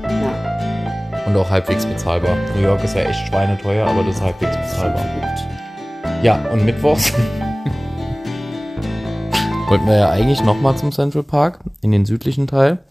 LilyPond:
<<
  \new Staff \with { instrumentName = "Grand piano" } { \time 4/4 \key a \minor \tempo 4 = 110 e''8. f''8. g''8 e''4 d''4 | c''8. e''8. g''8 g''4 a''8. r16 | e''8. f''8. g''4. e''8. d''16~ | d''4 d''8 g''2 r8 |
r4 \tuplet 3/2 { a''8 c'''8 a''8 g''8 e''8 g''8 } a''4 | }
  \new Staff \with { instrumentName = "Steel-string acoustic guitar" } { \time 4/4 \key a \minor <a, e g c' g'>8 <g c' g'>8 <a, e g c' g'>8 <g c' g'>8 <e g c' g'>8 <g c' g'>8 <a, e g c' g'>8 <g c' g'>8 | <a, e g c' g'>8 <g c' g'>8 <a, e g c' g'>8 <g c' g'>8 <e g c' g'>8 <g c' g'>8 <a, e g c' g'>8 <g c' g'>8 | <e, b, e g d' g'>8 <e g d' g'>8 <e, b, e g d' g'>8 <e g d' g'>8 <e g d' g'>8 <e g d' g'>8 <e, b, e g d' g'>8 <e g d' g'>8 | <g a d' g'>8 <a d' g'>8 <g a d' g'>8 <a d' g'>8 <e g d' e'>8 <e g d' e'>8 <e, b, e g d' e'>8 <e g d' e'>8 |
<a, e g c' e'>8 <g c' e'>8 <a, e g c' e'>8 <g c' e'>8 <e g c' e'>8 <g c' e'>8 <a, e g c' e'>8 <g c' e'>8 | }
  \new Staff \with { instrumentName = "Picked electric bass" } { \clef bass \time 4/4 \key a \minor a,,8 a,,2 r8 a,8 a,,16 r16 | a,,8 a,,2 r8 a,8 a,,16 r16 | e,,8 e,,2 r8 e,8 d,16 r16 | g,,8 g,,4. e,,4 r4 |
a,,8 a,,2 r8 a,8 a,,16 r16 | }
>>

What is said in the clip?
Ja, Und auch halbwegs bezahlbar. New York ist ja echt schweineteuer, aber das ist halbwegs das ist bezahlbar. verrückt. Ja, und mittwochs wollten wir ja eigentlich nochmal zum Central Park, in den südlichen Teil.